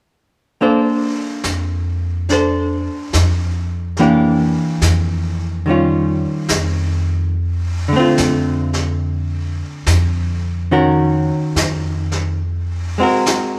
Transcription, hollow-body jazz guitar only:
0.61 3.98 A#3 soft
0.61 2.29 D4 soft
0.61 2.30 A4 soft
0.61 2.31 C5 soft
2.30 3.98 D4 soft
2.30 3.99 A4 soft
2.30 4.00 C5 soft
3.99 5.65 E3 soft
3.99 5.67 A#3 soft
3.99 5.67 D4 soft
3.99 5.67 G4 soft
5.66 7.34 D#3 soft
5.66 7.35 G3 soft
5.66 7.36 C#4 soft
5.70 7.36 F4 soft
7.88 10.70 D3 soft
7.93 10.72 A3 soft
7.93 10.72 C4 soft
8.00 10.72 F4 soft
10.71 12.40 D#3 soft
10.71 12.41 C#4 soft
10.71 12.41 F#4 soft
10.71 12.41 A#4 soft
12.98 13.58 G#3 soft
12.98 13.58 C4 soft
12.98 13.58 F#4 soft
13.03 13.58 A#4 soft

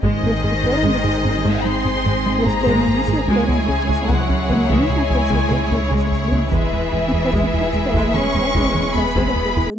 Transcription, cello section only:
0.04 1.62 D#3 medium
1.66 2.47 C4 medium
2.47 3.28 A#3 medium
3.28 4.07 G#3 soft
4.09 4.70 F#3 medium
4.69 4.89 E3 soft
4.90 5.69 G#3 medium
5.71 6.52 C#3 soft
6.53 8.11 E3 medium
8.15 8.94 C#4 medium
8.96 9.70 B3 medium

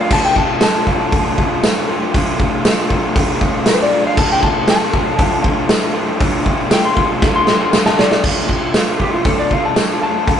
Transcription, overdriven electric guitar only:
0.00 0.11 D3 medium
0.00 0.12 A3 medium
0.00 0.13 F4 medium
0.09 0.90 D2 medium
0.09 0.59 A2 loud
0.09 0.39 D3 medium
0.09 0.38 A3 loud
0.09 0.36 F4 medium
0.36 0.61 D3 medium
0.36 0.63 A3 medium
0.36 0.64 F4 medium
0.61 0.88 A2 medium
0.61 0.88 D3 medium
0.61 0.88 A3 medium
0.61 0.87 F4 medium
0.87 1.41 D2 medium
0.87 1.11 A2 medium
0.87 1.13 D3 medium
0.87 1.14 A3 medium
0.87 1.15 F4 medium
1.12 1.39 A2 medium
1.12 1.39 D3 medium
1.12 1.38 A3 medium
1.12 1.37 F4 medium
1.38 2.14 D2 medium
1.38 1.62 A2 medium
1.38 1.65 D3 medium
1.38 1.66 A3 medium
1.38 1.67 F4 medium
1.63 2.14 A2 medium
1.63 1.92 D3 medium
1.63 1.91 A3 medium
1.63 1.88 F4 medium
1.89 2.15 D3 medium
1.89 2.17 A3 medium
1.89 2.18 F4 medium
2.14 2.93 D2 medium
2.14 2.63 A2 loud
2.14 2.43 D3 loud
2.14 2.41 A3 loud
2.14 2.39 F4 loud
2.39 2.65 D3 medium
2.39 2.66 A3 medium
2.39 2.68 F4 medium
2.64 2.91 A2 medium
2.64 2.92 D3 medium
2.64 2.91 A3 medium
2.64 2.89 F4 medium
2.90 3.14 A2 medium
2.90 3.16 D3 medium
2.90 3.18 A3 medium
2.90 3.18 F4 medium
2.94 3.44 D2 medium
3.15 3.42 A2 medium
3.15 3.42 D3 medium
3.15 3.42 A3 medium
3.15 3.41 F4 medium
3.41 4.16 D2 medium
3.41 3.64 A2 medium
3.41 3.67 D3 medium
3.41 3.68 A3 medium
3.41 3.69 F4 medium
3.66 4.17 A2 medium
3.66 3.94 D3 medium
3.66 3.92 A3 medium
3.66 3.91 F4 medium
3.91 4.18 D3 medium
3.91 4.19 A3 medium
3.91 4.20 F4 medium
4.17 4.96 D2 loud
4.17 4.66 A2 medium
4.17 4.46 D3 loud
4.17 4.44 A3 loud
4.21 4.42 F4 loud
4.43 4.69 D3 medium
4.43 4.70 A3 medium
4.43 4.71 F4 medium
4.68 4.95 A2 medium
4.68 4.95 D3 medium
4.68 4.94 A3 medium
4.72 4.92 F4 medium
4.93 5.46 D2 medium
4.93 5.18 A2 medium
4.93 5.20 D3 medium
4.93 5.21 A3 medium
4.93 5.22 F4 medium
5.19 5.44 A2 medium
5.19 5.44 D3 medium
5.19 5.44 A3 medium
5.19 5.42 F4 medium
5.43 6.19 D2 medium
5.43 5.67 A2 medium
5.43 5.69 D3 medium
5.43 5.70 A3 medium
5.43 5.71 F4 medium
5.68 6.19 A2 medium
5.68 5.97 D3 medium
5.68 5.96 A3 medium
5.68 5.93 F4 medium
5.94 6.21 A3 medium
5.94 6.21 F4 medium
5.98 6.19 D3 medium
6.19 6.71 D2 loud
6.19 6.68 A2 loud
6.19 6.47 D3 medium
6.19 6.45 A3 loud
6.19 6.44 F4 loud
6.45 6.70 D3 medium
6.45 6.71 A3 medium
6.45 6.72 F4 medium
6.70 6.97 A2 medium
6.70 6.96 D3 medium
6.70 6.95 A3 medium
6.70 6.94 F4 medium
6.95 7.20 A2 medium
6.95 7.21 D3 medium
6.95 7.23 A3 medium
6.95 7.24 F4 medium
6.99 7.49 D2 medium
7.21 7.49 A2 medium
7.21 7.48 D3 medium
7.21 7.47 A3 medium
7.21 7.46 F4 medium
7.47 8.00 D2 medium
7.47 7.71 A2 medium
7.47 7.73 D3 medium
7.47 7.73 A3 medium
7.47 7.75 F4 medium
7.72 8.22 A2 medium
7.72 8.00 D3 medium
7.72 7.98 A3 medium
7.72 7.96 F4 loud
7.97 8.23 A3 medium
7.97 8.22 F4 medium
8.02 8.23 D3 medium
8.23 8.73 D2 medium
8.23 8.74 A2 medium
8.23 8.52 D3 medium
8.23 8.50 A3 medium
8.23 8.48 F4 loud
8.48 8.76 A3 medium
8.48 8.76 F4 medium
8.52 8.76 D3 medium
8.74 9.53 D2 medium
8.74 9.24 A2 medium
8.74 9.03 D3 loud
8.74 9.01 A3 loud
8.74 8.99 F4 loud
8.99 9.26 D3 medium
8.99 9.27 A3 medium
8.99 9.28 F4 medium
9.25 9.51 A2 medium
9.25 9.52 D3 medium
9.25 9.51 A3 medium
9.25 9.49 F4 medium
9.50 10.25 D2 medium
9.50 9.75 A2 medium
9.50 9.77 D3 medium
9.50 9.78 A3 medium
9.50 9.79 F4 medium
9.76 10.25 A2 medium
9.76 10.05 D3 medium
9.76 10.03 A3 medium
9.76 10.01 F4 medium
10.01 10.27 D3 medium
10.01 10.28 A3 medium
10.01 10.29 F4 medium
10.25 10.39 D2 medium
10.25 10.39 A2 medium
10.25 10.39 D3 medium
10.25 10.39 A3 loud
10.25 10.39 F4 loud

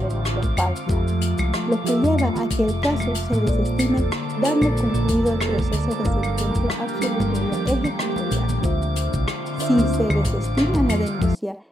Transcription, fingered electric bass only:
0.00 0.52 A1 medium
0.57 0.71 F2 medium
0.89 1.33 F2 medium
1.39 1.50 C2 medium
2.04 2.28 F2 medium
2.68 3.26 F1 medium
3.32 3.44 A2 medium
3.47 3.91 A#1 medium
3.97 4.09 F1 medium
4.61 4.86 A#1 medium
4.94 5.05 A#1 medium
5.09 5.68 F1 medium
5.73 5.87 D2 medium
6.06 6.49 G1 medium
6.56 6.67 F1 medium
7.20 7.44 G1 medium
8.31 8.57 A#1 medium
8.64 9.07 D2 medium
9.14 9.25 C2 medium
9.78 10.02 D2 medium
10.10 10.21 D2 loud
10.25 10.84 A1 medium
10.89 11.03 F2 medium
11.21 11.35 F2 medium

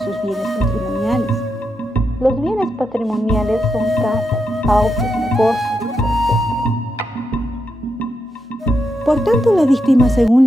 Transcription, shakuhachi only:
0.00 0.28 D#5 medium
0.30 0.65 D#5 medium
0.64 1.97 C#5 medium
3.32 4.62 D#5 medium
4.66 5.01 D#5 medium
5.00 5.36 F#5 medium
5.35 5.79 G#5 medium
5.80 5.83 G#4 soft
5.80 5.87 A#4 soft
5.88 5.91 C#5 soft
5.92 5.97 F#5 medium
5.97 6.00 G#5 medium
5.97 6.66 A#5 medium
8.60 8.69 D#5 medium
8.68 9.98 C#5 medium
9.98 10.28 D#5 medium

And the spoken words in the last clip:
sus bienes patrimoniales. Los bienes patrimoniales son casas, autos, negocios, por ejemplo. Por tanto, la víctima, según